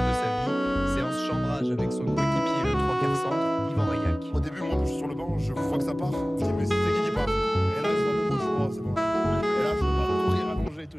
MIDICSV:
0, 0, Header, 1, 4, 480
1, 0, Start_track
1, 0, Key_signature, 4, "minor"
1, 0, Tempo, 566038
1, 1835, Time_signature, 4, 2, 24, 8
1, 9058, End_track
2, 0, Start_track
2, 0, Title_t, "Tenor saxophone"
2, 0, Program_c, 0, 66
2, 0, Note_on_c, 0, 59, 99
2, 402, Note_on_c, 0, 61, 88
2, 415, Note_off_c, 0, 59, 0
2, 881, Note_on_c, 0, 63, 80
2, 893, Note_off_c, 0, 61, 0
2, 1358, Note_off_c, 0, 63, 0
2, 1844, Note_on_c, 0, 64, 104
2, 2240, Note_on_c, 0, 68, 97
2, 2252, Note_off_c, 0, 64, 0
2, 2322, Note_on_c, 0, 66, 110
2, 2334, Note_off_c, 0, 68, 0
2, 2798, Note_off_c, 0, 66, 0
2, 2807, Note_on_c, 0, 64, 92
2, 3126, Note_off_c, 0, 64, 0
2, 3126, Note_on_c, 0, 64, 59
2, 3202, Note_on_c, 0, 63, 80
2, 3215, Note_off_c, 0, 64, 0
2, 3522, Note_off_c, 0, 63, 0
2, 5687, Note_on_c, 0, 68, 108
2, 6076, Note_on_c, 0, 71, 98
2, 6089, Note_off_c, 0, 68, 0
2, 6159, Note_off_c, 0, 71, 0
2, 6165, Note_on_c, 0, 69, 106
2, 6607, Note_off_c, 0, 69, 0
2, 6650, Note_on_c, 0, 68, 101
2, 7009, Note_off_c, 0, 68, 0
2, 7043, Note_on_c, 0, 66, 75
2, 7340, Note_off_c, 0, 66, 0
2, 7603, Note_on_c, 0, 64, 112
2, 7965, Note_off_c, 0, 64, 0
2, 7994, Note_on_c, 0, 68, 106
2, 8321, Note_on_c, 0, 66, 95
2, 8334, Note_off_c, 0, 68, 0
2, 9038, Note_off_c, 0, 66, 0
2, 9058, End_track
3, 0, Start_track
3, 0, Title_t, "FM electric piano"
3, 0, Program_c, 1, 5
3, 0, Control_c, 1, 64, 127
3, 0, Note_on_c, 1, 54, 84
3, 0, Note_on_c, 1, 59, 72
3, 0, Note_on_c, 1, 63, 72
3, 0, Note_on_c, 1, 68, 75
3, 0, Note_on_c, 1, 69, 90
3, 396, Note_off_c, 1, 54, 0
3, 396, Note_on_c, 1, 54, 81
3, 398, Note_off_c, 1, 59, 0
3, 398, Note_on_c, 1, 59, 70
3, 403, Note_off_c, 1, 63, 0
3, 403, Note_on_c, 1, 63, 74
3, 406, Note_off_c, 1, 69, 0
3, 406, Note_on_c, 1, 69, 85
3, 1095, Note_off_c, 1, 54, 0
3, 1097, Note_off_c, 1, 59, 0
3, 1099, Note_off_c, 1, 63, 0
3, 1101, Note_off_c, 1, 69, 0
3, 1508, Note_on_c, 1, 54, 90
3, 1512, Note_on_c, 1, 59, 83
3, 1515, Note_on_c, 1, 63, 77
3, 1518, Note_on_c, 1, 69, 95
3, 1663, Note_off_c, 1, 54, 0
3, 1665, Note_off_c, 1, 59, 0
3, 1666, Note_off_c, 1, 63, 0
3, 1668, Note_off_c, 1, 69, 0
3, 1750, Note_on_c, 1, 54, 83
3, 1753, Note_on_c, 1, 59, 67
3, 1756, Note_on_c, 1, 63, 65
3, 1759, Note_on_c, 1, 69, 85
3, 1812, Note_off_c, 1, 54, 0
3, 1813, Note_off_c, 1, 59, 0
3, 1815, Note_off_c, 1, 63, 0
3, 1816, Note_off_c, 1, 69, 0
3, 1845, Control_c, 1, 64, 0
3, 1849, Note_off_c, 1, 68, 0
3, 1990, Note_on_c, 1, 52, 71
3, 1992, Note_on_c, 1, 61, 68
3, 1996, Note_on_c, 1, 63, 70
3, 1999, Note_on_c, 1, 71, 79
3, 2013, Control_c, 1, 64, 127
3, 2052, Note_off_c, 1, 52, 0
3, 2053, Note_off_c, 1, 61, 0
3, 2055, Note_off_c, 1, 63, 0
3, 2056, Note_off_c, 1, 71, 0
3, 2076, Note_on_c, 1, 52, 66
3, 2079, Note_on_c, 1, 61, 68
3, 2083, Note_on_c, 1, 63, 62
3, 2085, Note_on_c, 1, 71, 76
3, 2605, Note_off_c, 1, 52, 0
3, 2607, Note_off_c, 1, 61, 0
3, 2609, Note_off_c, 1, 63, 0
3, 2610, Note_off_c, 1, 71, 0
3, 2793, Note_on_c, 1, 52, 81
3, 2797, Note_on_c, 1, 61, 73
3, 2800, Note_on_c, 1, 75, 66
3, 2804, Note_on_c, 1, 71, 89
3, 3169, Note_off_c, 1, 52, 0
3, 3172, Note_off_c, 1, 61, 0
3, 3173, Note_off_c, 1, 75, 0
3, 3175, Note_off_c, 1, 71, 0
3, 3274, Note_on_c, 1, 52, 71
3, 3277, Note_on_c, 1, 61, 71
3, 3281, Note_on_c, 1, 63, 64
3, 3285, Note_on_c, 1, 71, 78
3, 3720, Note_off_c, 1, 52, 0
3, 3722, Note_off_c, 1, 61, 0
3, 3724, Note_off_c, 1, 63, 0
3, 3726, Note_off_c, 1, 71, 0
3, 3905, Note_on_c, 1, 52, 87
3, 3908, Note_on_c, 1, 61, 79
3, 3911, Note_on_c, 1, 63, 82
3, 3916, Note_on_c, 1, 71, 95
3, 3969, Note_off_c, 1, 52, 0
3, 3971, Note_off_c, 1, 61, 0
3, 3972, Note_off_c, 1, 63, 0
3, 3975, Note_off_c, 1, 71, 0
3, 3993, Note_on_c, 1, 52, 80
3, 3996, Note_on_c, 1, 61, 78
3, 4000, Note_on_c, 1, 63, 77
3, 4003, Note_on_c, 1, 66, 92
3, 4524, Note_off_c, 1, 52, 0
3, 4526, Note_off_c, 1, 61, 0
3, 4527, Note_off_c, 1, 63, 0
3, 4529, Note_off_c, 1, 66, 0
3, 4715, Note_on_c, 1, 52, 96
3, 4718, Note_on_c, 1, 61, 86
3, 4720, Note_on_c, 1, 63, 89
3, 4724, Note_on_c, 1, 71, 106
3, 5090, Note_off_c, 1, 52, 0
3, 5092, Note_off_c, 1, 61, 0
3, 5093, Note_off_c, 1, 63, 0
3, 5095, Note_off_c, 1, 71, 0
3, 5192, Note_on_c, 1, 52, 89
3, 5196, Note_on_c, 1, 61, 83
3, 5197, Note_on_c, 1, 63, 79
3, 5203, Note_on_c, 1, 71, 99
3, 5433, Note_on_c, 1, 54, 88
3, 5434, Note_off_c, 1, 52, 0
3, 5436, Note_off_c, 1, 61, 0
3, 5436, Note_off_c, 1, 63, 0
3, 5436, Note_on_c, 1, 57, 82
3, 5439, Note_off_c, 1, 71, 0
3, 5440, Note_on_c, 1, 64, 88
3, 5444, Note_on_c, 1, 68, 102
3, 5447, Control_c, 1, 64, 0
3, 5570, Control_c, 1, 64, 127
3, 5735, Note_off_c, 1, 54, 0
3, 5737, Note_off_c, 1, 57, 0
3, 5739, Note_off_c, 1, 64, 0
3, 5741, Note_off_c, 1, 68, 0
3, 5828, Note_on_c, 1, 54, 74
3, 5833, Note_on_c, 1, 57, 72
3, 5836, Note_on_c, 1, 64, 67
3, 5840, Note_on_c, 1, 68, 83
3, 5891, Note_off_c, 1, 54, 0
3, 5893, Note_off_c, 1, 57, 0
3, 5895, Note_off_c, 1, 64, 0
3, 5897, Note_off_c, 1, 68, 0
3, 5915, Note_on_c, 1, 54, 72
3, 5916, Note_on_c, 1, 56, 55
3, 5920, Note_on_c, 1, 64, 64
3, 5924, Note_on_c, 1, 80, 80
3, 5974, Note_on_c, 1, 57, 64
3, 5986, Note_off_c, 1, 56, 0
3, 6445, Note_off_c, 1, 54, 0
3, 6447, Note_off_c, 1, 64, 0
3, 6449, Note_off_c, 1, 80, 0
3, 6474, Note_off_c, 1, 57, 0
3, 6637, Note_on_c, 1, 54, 82
3, 6639, Note_on_c, 1, 56, 61
3, 6642, Note_on_c, 1, 64, 75
3, 6646, Note_on_c, 1, 68, 83
3, 6693, Note_on_c, 1, 57, 74
3, 6708, Note_off_c, 1, 56, 0
3, 7012, Note_off_c, 1, 54, 0
3, 7014, Note_off_c, 1, 64, 0
3, 7016, Note_off_c, 1, 68, 0
3, 7040, Note_off_c, 1, 57, 0
3, 7114, Note_on_c, 1, 54, 74
3, 7119, Note_on_c, 1, 57, 70
3, 7122, Note_on_c, 1, 64, 73
3, 7125, Note_on_c, 1, 66, 65
3, 7181, Note_on_c, 1, 68, 86
3, 7190, Note_off_c, 1, 66, 0
3, 7560, Note_off_c, 1, 54, 0
3, 7563, Note_off_c, 1, 57, 0
3, 7564, Note_off_c, 1, 64, 0
3, 7594, Note_off_c, 1, 68, 0
3, 7749, Note_on_c, 1, 54, 83
3, 7752, Note_on_c, 1, 57, 71
3, 7755, Note_on_c, 1, 64, 69
3, 7758, Note_on_c, 1, 66, 90
3, 7811, Note_off_c, 1, 54, 0
3, 7813, Note_off_c, 1, 57, 0
3, 7814, Note_off_c, 1, 64, 0
3, 7816, Note_off_c, 1, 66, 0
3, 7835, Note_on_c, 1, 54, 69
3, 7840, Note_on_c, 1, 57, 64
3, 7843, Note_on_c, 1, 64, 67
3, 7846, Note_on_c, 1, 68, 80
3, 8365, Note_off_c, 1, 54, 0
3, 8367, Note_off_c, 1, 57, 0
3, 8369, Note_off_c, 1, 64, 0
3, 8370, Note_off_c, 1, 68, 0
3, 8552, Note_on_c, 1, 54, 86
3, 8556, Note_on_c, 1, 57, 76
3, 8558, Note_on_c, 1, 64, 67
3, 8561, Note_on_c, 1, 68, 90
3, 8929, Note_off_c, 1, 54, 0
3, 8931, Note_off_c, 1, 57, 0
3, 8932, Note_off_c, 1, 64, 0
3, 8933, Note_off_c, 1, 68, 0
3, 9058, End_track
4, 0, Start_track
4, 0, Title_t, "Analog synth bass"
4, 0, Program_c, 2, 38
4, 0, Note_on_c, 2, 35, 113
4, 106, Note_off_c, 2, 35, 0
4, 312, Note_on_c, 2, 30, 49
4, 346, Note_off_c, 2, 30, 0
4, 553, Note_on_c, 2, 30, 49
4, 587, Note_off_c, 2, 30, 0
4, 640, Note_on_c, 2, 30, 98
4, 826, Note_off_c, 2, 30, 0
4, 1119, Note_on_c, 2, 35, 93
4, 1305, Note_off_c, 2, 35, 0
4, 1360, Note_on_c, 2, 47, 99
4, 1478, Note_off_c, 2, 47, 0
4, 1513, Note_on_c, 2, 35, 93
4, 1579, Note_off_c, 2, 35, 0
4, 1753, Note_on_c, 2, 38, 88
4, 1819, Note_off_c, 2, 38, 0
4, 1840, Note_on_c, 2, 37, 111
4, 2026, Note_off_c, 2, 37, 0
4, 2232, Note_on_c, 2, 37, 78
4, 2298, Note_off_c, 2, 37, 0
4, 2317, Note_on_c, 2, 37, 101
4, 2436, Note_off_c, 2, 37, 0
4, 2554, Note_on_c, 2, 49, 108
4, 2675, Note_off_c, 2, 49, 0
4, 3037, Note_on_c, 2, 44, 50
4, 3098, Note_off_c, 2, 44, 0
4, 3192, Note_on_c, 2, 44, 90
4, 3258, Note_off_c, 2, 44, 0
4, 3281, Note_on_c, 2, 40, 52
4, 3341, Note_off_c, 2, 40, 0
4, 3435, Note_on_c, 2, 40, 94
4, 3500, Note_off_c, 2, 40, 0
4, 3672, Note_on_c, 2, 38, 86
4, 3738, Note_off_c, 2, 38, 0
4, 3998, Note_on_c, 2, 37, 104
4, 4117, Note_off_c, 2, 37, 0
4, 4394, Note_on_c, 2, 32, 52
4, 4427, Note_off_c, 2, 32, 0
4, 4479, Note_on_c, 2, 32, 92
4, 4665, Note_off_c, 2, 32, 0
4, 4719, Note_on_c, 2, 49, 53
4, 4780, Note_off_c, 2, 49, 0
4, 4874, Note_on_c, 2, 49, 98
4, 4940, Note_off_c, 2, 49, 0
4, 5112, Note_on_c, 2, 37, 92
4, 5178, Note_off_c, 2, 37, 0
4, 5438, Note_on_c, 2, 30, 85
4, 5557, Note_off_c, 2, 30, 0
4, 5592, Note_on_c, 2, 31, 90
4, 5659, Note_off_c, 2, 31, 0
4, 5679, Note_on_c, 2, 30, 101
4, 5865, Note_off_c, 2, 30, 0
4, 6073, Note_on_c, 2, 30, 91
4, 6139, Note_off_c, 2, 30, 0
4, 6162, Note_on_c, 2, 30, 99
4, 6279, Note_off_c, 2, 30, 0
4, 6401, Note_on_c, 2, 42, 99
4, 6518, Note_off_c, 2, 42, 0
4, 6881, Note_on_c, 2, 37, 50
4, 6941, Note_off_c, 2, 37, 0
4, 7031, Note_on_c, 2, 37, 97
4, 7098, Note_off_c, 2, 37, 0
4, 7120, Note_on_c, 2, 33, 47
4, 7180, Note_off_c, 2, 33, 0
4, 7273, Note_on_c, 2, 33, 98
4, 7339, Note_off_c, 2, 33, 0
4, 7510, Note_on_c, 2, 31, 89
4, 7577, Note_off_c, 2, 31, 0
4, 7837, Note_on_c, 2, 30, 102
4, 7956, Note_off_c, 2, 30, 0
4, 8232, Note_on_c, 2, 37, 53
4, 8266, Note_off_c, 2, 37, 0
4, 8317, Note_on_c, 2, 37, 102
4, 8504, Note_off_c, 2, 37, 0
4, 8561, Note_on_c, 2, 42, 53
4, 8621, Note_off_c, 2, 42, 0
4, 8713, Note_on_c, 2, 42, 102
4, 8779, Note_off_c, 2, 42, 0
4, 8955, Note_on_c, 2, 32, 97
4, 9020, Note_off_c, 2, 32, 0
4, 9058, End_track
0, 0, End_of_file